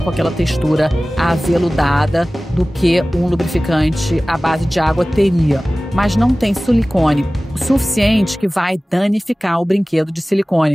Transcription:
Already playing: tine electric piano G#2 D#3
0.00 clean electric guitar D#5
0.11 tine electric piano A#3 C4 F#4, muted fingered electric bass stroke, snare, closed hi-hat
0.24 tine electric piano G#2 D#3, muted fingered electric bass stroke, snare, high conga
0.39 fingered electric bass B1, closed hi-hat
0.50 tine electric piano A#3 C4 F#4, clean electric guitar C5, closed hi-hat, muted conga
0.65 tine electric piano C4 F#4, snare, closed hi-hat
0.76 clean electric guitar D#5, muted fingered electric bass stroke, closed hi-hat
0.91 fingered electric bass C2, tine electric piano A#3 C4 F#4, clean electric guitar C5, kick
1.02 tine electric piano G#2 D#3, open hi-hat
1.17 fingered electric bass D#2, tine electric piano A#3 C4 F#4, kick, snare, closed hi-hat
1.29 muted fingered electric bass stroke, snare, high conga
1.43 fingered electric bass D#2, tine electric piano A#3 C4 F#4, snare, high conga
1.55 tine electric piano G#2 D#3, snare
1.69 fingered electric bass A1, tine electric piano A#3 C4 F#4, snare
1.81 fingered electric bass G#1, clean electric guitar C4 F#4 A#4, kick, closed hi-hat, muted conga
1.96 snare, closed hi-hat
2.07 kick, closed hi-hat, muted conga
2.22 muted fingered electric bass stroke, snare, closed hi-hat
2.34 snare, high conga
2.49 fingered electric bass B1
2.60 kick, closed hi-hat, muted conga
2.75 fingered electric bass C2, clean electric guitar C4 F#4 A#4, snare, closed hi-hat
2.86 clean electric guitar C4 F#4 A#4, muted fingered electric bass stroke, closed hi-hat
3.02 fingered electric bass D#2
3.13 kick, snare, closed hi-hat, muted conga, low conga
3.28 fingered electric bass D#2, closed hi-hat
3.39 clean electric guitar C4 F#4 C5, muted fingered electric bass stroke, snare, high conga
3.53 fingered electric bass C2, clean electric guitar C4 F#4 A#4, kick, high conga
3.65 closed hi-hat
3.81 fingered electric bass A1, kick, closed hi-hat
3.92 fingered electric bass G#1, clean electric guitar C4 F#4 A#4, closed hi-hat, muted conga
4.07 snare
4.19 kick, closed hi-hat, muted conga
4.33 muted fingered electric bass stroke, snare, closed hi-hat
4.44 muted fingered electric bass stroke, snare, high conga
4.60 fingered electric bass B1
4.72 closed hi-hat, muted conga
4.86 fingered electric bass C2, clean electric guitar C4 F#4 C5, kick, snare, closed hi-hat
4.98 clean electric guitar C4 F#4 A#4, muted fingered electric bass stroke, closed hi-hat
5.13 fingered electric bass D#2, kick, snare, closed hi-hat
5.24 closed hi-hat, muted conga
5.39 fingered electric bass D#2, kick, snare, closed hi-hat
5.51 muted fingered electric bass stroke, snare, high conga
5.65 fingered electric bass C2, clean electric guitar C4 F#4 A#4, kick, high conga
5.76 closed hi-hat
5.92 fingered electric bass A1, clean electric guitar C4 F#4 A#4, closed hi-hat
6.03 fingered electric bass G#1, clean electric guitar C4 F#4 A#4, kick, closed hi-hat, muted conga
6.18 snare, closed hi-hat
6.29 kick, closed hi-hat, muted conga
6.44 muted fingered electric bass stroke, snare, closed hi-hat
6.56 muted fingered electric bass stroke, snare, high conga
6.70 fingered electric bass B1, closed hi-hat
6.82 kick, closed hi-hat, muted conga
6.97 fingered electric bass C2, clean electric guitar C4 F#4 A#4, snare, closed hi-hat
7.08 clean electric guitar C4 F#4 A#4, muted fingered electric bass stroke, closed hi-hat
7.23 fingered electric bass D#2, closed hi-hat
7.35 kick, snare, closed hi-hat, muted conga, low conga
7.50 fingered electric bass D#2, closed hi-hat
7.60 clean electric guitar C4 F#4 C5, muted fingered electric bass stroke, snare, high conga
7.75 fingered electric bass C2, clean electric guitar C4 F#4 A#4, kick, high conga
7.87 closed hi-hat
8.02 fingered electric bass A1, kick, closed hi-hat
8.12 clean electric guitar C4 F#4 A#4

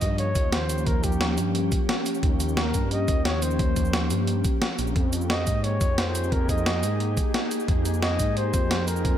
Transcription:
Already playing: ambient pad F3 A#3 C#4 G4, flugelhorn D#5
0.01 detuned saw bass G2, kick, closed hi-hat, shaker
0.18 flugelhorn C#5, closed hi-hat
0.35 detuned saw bass D#2, kick, closed hi-hat, shaker
0.53 flugelhorn C5, snare, closed hi-hat
0.70 closed hi-hat, shaker
0.78 shaker
0.87 flugelhorn A#4, kick, closed hi-hat
1.04 flugelhorn G4, kick, closed hi-hat, shaker
1.12 shaker
1.21 snare, closed hi-hat
1.38 detuned saw bass G2, closed hi-hat, shaker
1.55 closed hi-hat
1.72 kick, closed hi-hat, shaker
1.89 snare, closed hi-hat
2.06 closed hi-hat, shaker
2.15 shaker
2.23 detuned saw bass D#2, kick, closed hi-hat
2.40 closed hi-hat, shaker
2.49 shaker
2.57 flugelhorn A#4, snare, closed hi-hat
2.74 detuned saw bass G2, kick, closed hi-hat, shaker
2.91 flugelhorn D#5, closed hi-hat
3.08 detuned saw bass D#2, kick, closed hi-hat, shaker
3.25 flugelhorn C#5, snare, closed hi-hat
3.42 flugelhorn C5, closed hi-hat, shaker
3.51 shaker
3.59 kick, closed hi-hat
3.76 kick, closed hi-hat, shaker
3.85 shaker
3.93 snare, closed hi-hat
4.10 detuned saw bass G2, closed hi-hat, shaker
4.27 closed hi-hat
4.45 kick, closed hi-hat, shaker
4.62 snare, closed hi-hat
4.79 detuned saw bass A#1, closed hi-hat, shaker
4.87 shaker
4.96 detuned saw bass F2, ambient pad A#3 D#4 G4 G#4, kick, closed hi-hat
5.13 closed hi-hat, shaker
5.21 shaker
5.30 flugelhorn D#5, snare, closed hi-hat
5.47 detuned saw bass G#2, kick, closed hi-hat, shaker
5.64 flugelhorn C#5, closed hi-hat
5.81 detuned saw bass F2, kick, closed hi-hat, shaker
5.98 flugelhorn C5, snare, closed hi-hat
6.15 closed hi-hat, shaker
6.24 shaker
6.32 flugelhorn A#4, kick, closed hi-hat
6.49 flugelhorn D#5, kick, closed hi-hat, shaker
6.58 shaker
6.66 snare, closed hi-hat
6.83 detuned saw bass G#2, closed hi-hat, shaker
7.00 closed hi-hat
7.17 kick, closed hi-hat, shaker
7.34 snare, closed hi-hat
7.51 closed hi-hat, shaker
7.60 shaker
7.68 detuned saw bass F2, kick, closed hi-hat
7.85 closed hi-hat, shaker
7.94 shaker
8.03 flugelhorn D#5, snare, closed hi-hat
8.20 detuned saw bass G#2, kick, closed hi-hat, shaker
8.37 flugelhorn C5, closed hi-hat
8.54 detuned saw bass F2, kick, closed hi-hat, shaker
8.71 snare, closed hi-hat
8.88 flugelhorn A#4, closed hi-hat, shaker
8.96 shaker
9.05 kick, closed hi-hat

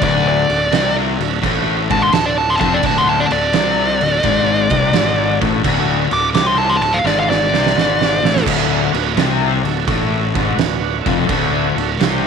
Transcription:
0.00 fingered electric bass D1, overdriven electric guitar D2, tonewheel organ D4 F#4 B4, lead electric guitar D5, kick, crash
0.28 lead electric guitar D5
0.48 fingered electric bass D1, overdriven electric guitar D2, tonewheel organ D4 F#4 A4, crash
0.71 fingered electric bass C2, overdriven electric guitar C3, tonewheel organ D4 F#4 A4, snare, crash
1.19 fingered electric bass D1, overdriven electric guitar D2, tonewheel organ D4 F#4 A4, crash
1.42 fingered electric bass A1, overdriven electric guitar A2, tonewheel organ D4 F#4 C5, kick, crash
1.88 fingered electric bass G#1, overdriven electric guitar G#2, tonewheel organ D4 F#4 A4, lead electric guitar A5, kick, crash
2.02 lead electric guitar C6
2.12 fingered electric bass D1, overdriven electric guitar D2, tonewheel organ D4 F#4 A4, lead electric guitar A5, snare, crash
2.26 lead electric guitar D5
2.38 lead electric guitar A5
2.50 lead electric guitar C6
2.60 fingered electric bass F1, overdriven electric guitar F2, tonewheel organ D4 F#4 A4, lead electric guitar A5, kick, crash
2.74 lead electric guitar D5
2.83 fingered electric bass D1, overdriven electric guitar D2, tonewheel organ D4 F#4 B4, lead electric guitar A5, kick, crash
2.98 lead electric guitar C6
3.09 lead electric guitar A5
3.20 lead electric guitar D5
3.29 fingered electric bass D1, overdriven electric guitar D2, tonewheel organ D4 F#4 A4, lead electric guitar D5, crash
3.53 fingered electric bass C2, overdriven electric guitar C3, tonewheel organ D4 F#4 A4, snare, crash
3.99 fingered electric bass D1, overdriven electric guitar D2, tonewheel organ D4 F#4 A4, crash
4.22 fingered electric bass G#1, overdriven electric guitar G#2, tonewheel organ D4 F#4 C5, kick, crash
4.70 fingered electric bass C2, overdriven electric guitar C3, tonewheel organ D4 F#4 B4, kick, crash
4.93 fingered electric bass G#1, overdriven electric guitar G#2, tonewheel organ D4 F#4 A4, snare, crash
5.41 fingered electric bass A1, overdriven electric guitar A2, tonewheel organ D4 F#4 A4, kick, crash
5.64 fingered electric bass D1, overdriven electric guitar D2, tonewheel organ D4 F#4 A4, kick, crash
6.11 fingered electric bass D1, overdriven electric guitar D2, tonewheel organ D4 F#4 A4, lead electric guitar D6, crash
6.34 fingered electric bass C2, overdriven electric guitar C3, tonewheel organ D4 F#4 A4, lead electric guitar D6, snare, crash
6.47 lead electric guitar C6
6.58 lead electric guitar A5
6.70 lead electric guitar C6
6.81 fingered electric bass D1, overdriven electric guitar D2, tonewheel organ D4 F#4 A4, lead electric guitar A5, crash
6.94 lead electric guitar F5
7.04 fingered electric bass G#1, overdriven electric guitar G#2, tonewheel organ D4 F#4 A4, lead electric guitar D5, snare
7.20 lead electric guitar F5
7.30 lead electric guitar D5, snare
7.51 fingered electric bass C2, overdriven electric guitar C3, tonewheel organ D4 F#4 C5, snare
7.66 snare
7.74 fingered electric bass G#1, overdriven electric guitar G#2, tonewheel organ D4 F#4 B4, snare
8.02 snare
8.22 fingered electric bass A1, overdriven electric guitar A2, tonewheel organ D4 F#4 A4, snare
8.36 snare
8.45 fingered electric bass D1, overdriven electric guitar D2, tonewheel organ D4 F#4 A4, kick, crash
8.91 fingered electric bass D1, overdriven electric guitar D2, tonewheel organ D4 F#4 B4, crash
9.14 fingered electric bass C2, overdriven electric guitar C3, tonewheel organ D4 F#4 A4, snare, crash
9.63 fingered electric bass D1, overdriven electric guitar D2, tonewheel organ D4 F#4 A4, crash
9.87 fingered electric bass A1, overdriven electric guitar A2, tonewheel organ D4 F#4 A4, kick, crash
10.34 fingered electric bass G#1, overdriven electric guitar G#2, tonewheel organ D4 F#4 A4, kick, crash
10.53 tonewheel organ D4 F#4 B4
10.57 fingered electric bass D1, overdriven electric guitar D2, snare, crash
11.02 tonewheel organ D4 F#4 A4
11.06 fingered electric bass F1, overdriven electric guitar F2, kick, crash
11.26 fingered electric bass D1, overdriven electric guitar D2, tonewheel organ D4 F#4 A4, kick, crash
11.74 fingered electric bass D1, overdriven electric guitar D2, tonewheel organ D4 F#4 A4, crash
11.98 fingered electric bass C2, overdriven electric guitar C3, tonewheel organ D4 F#4 C5, snare, crash

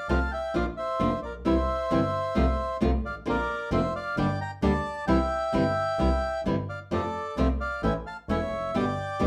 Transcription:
0.09 double bass C2, nylon-string guitar C3 F3 A3 C4 F4, bandoneon F5 A5
0.32 bandoneon E5 G5
0.54 double bass A#1, nylon-string guitar F3 A#3 D4 F4, bandoneon D5 F5
0.77 bandoneon C5 E5
0.99 double bass F1, nylon-string guitar F3 A#3 D4 F4
1.23 double bass A#1, bandoneon A#4 D5
1.45 double bass C2, nylon-string guitar C3 E3 G3 C4 E4, bandoneon C5 E5
1.90 double bass G1, nylon-string guitar C3 E3 G3 C4 E4
2.35 double bass C2, nylon-string guitar C3 F3 A3 C4 F4
2.81 double bass C2, nylon-string guitar C3 F3 A3 C4 F4
3.04 double bass G#1, bandoneon D5 F5
3.26 double bass A#1, nylon-string guitar D3 A#3 C4 F4, bandoneon A#4 D5
3.71 double bass F1, nylon-string guitar D3 A#3 C4 F4, bandoneon C5 E5
3.96 bandoneon D5 F5
4.17 double bass G1, nylon-string guitar D3 G3 A#3 D4 G4, bandoneon D5 G5
4.41 bandoneon G5 A#5
4.62 double bass D2, nylon-string guitar D3 G3 A#3 D4 G4, bandoneon D5 A5
5.07 double bass C2, nylon-string guitar C3 E3 G3 C4 E4, bandoneon E5 G5
5.53 double bass G1, nylon-string guitar C3 E3 G3 C4 E4
5.99 double bass C2, nylon-string guitar C3 E3 G3 C4 E4
6.45 double bass G1, nylon-string guitar C3 E3 G3 C4 E4
6.69 bandoneon D5 F5
6.91 double bass F2, nylon-string guitar C3 F3 A3 C4 F4, bandoneon A4 D5
7.37 double bass C2, nylon-string guitar C3 F3 A3 C4 F4, bandoneon C5 E5
7.61 bandoneon D5 F5
7.83 double bass A1, nylon-string guitar E3 A3 C#4 E4, bandoneon E5 G5
8.06 bandoneon F5 A5
8.29 double bass E1, nylon-string guitar E3 A3 C#4 E4, bandoneon C#5 E5
8.52 double bass F1
8.74 double bass G1, nylon-string guitar B2 D3 G3 B3 G4, bandoneon D5 G5
9.19 double bass D2, nylon-string guitar B2 D3 G3 B3 G4

